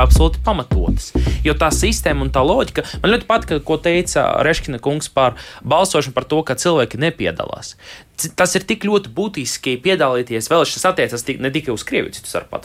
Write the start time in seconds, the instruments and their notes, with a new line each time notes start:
Already playing: fm bass B1
0.05 cabasa
0.16 kick, cabasa
0.34 cabasa
0.45 cabasa
0.62 cabasa
0.71 kick, cabasa
0.88 fm bass F#1, cabasa
1.01 cabasa
1.15 fm bass B1, cabasa
1.27 fm bass B1, kick, cabasa
1.45 cabasa
1.56 cabasa
1.72 fm bass B1, cabasa
1.83 kick, cabasa
2.00 cabasa
2.10 fm bass B1, cabasa
2.28 cabasa
2.38 kick, cabasa
2.56 cabasa
2.67 cabasa
2.84 cabasa
2.94 kick, cabasa
3.10 fm bass F#1, cabasa
3.23 cabasa
3.38 fm bass B1, cabasa
3.49 fm bass F#1, kick, cabasa
3.68 cabasa
3.79 cabasa
3.94 fm bass F#1, cabasa
4.05 kick, cabasa
4.24 cabasa
4.33 fm bass F#1, cabasa
4.51 cabasa
4.61 kick, cabasa
4.78 cabasa
4.90 cabasa
5.06 cabasa
5.16 kick, cabasa
5.33 fm bass C#2, cabasa
5.46 cabasa
5.61 fm bass F#1, cabasa
5.72 fm bass F#1, kick
5.90 cabasa
6.01 cabasa
6.16 fm bass F#1, cabasa
6.27 kick
6.45 cabasa
6.55 fm bass F#1, cabasa
6.73 cabasa
6.83 kick
7.12 cabasa
7.27 fm bass F#1
7.39 kick
7.55 fm bass F#1
7.66 fm bass F#2, cabasa